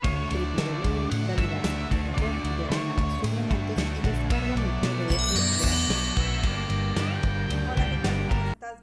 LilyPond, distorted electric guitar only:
\new Staff \with { instrumentName = "Distorted electric guitar" } { \clef bass \time 4/4 \key d \major \tempo 4 = 112 <d a d'>8 <a d'>8 <d a d'>8 <a d'>8 <d a d'>8 <a d'>8 <d a d'>8 <a d'>8 | <d a d'>8 <a d'>8 <d a d'>8 <a d'>8 <d a d'>8 <a d'>8 <d a d'>8 <a d'>8 | <b, fis b>8 <fis b>8 <b, fis b>8 <fis b>8 <b, fis b>8 <fis b>8 <b, fis b>8 <fis b>8 | <g, d g>8 <d g>8 <g, d g>8 <d g>8 <g, d g>8 <d g>8 <g, d g>8 <d g>8 | }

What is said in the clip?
www.daligarza.com diagonal suplementos y descarga mi PDF gratis. Hola, ¿qué tal? ¿Cómo estás?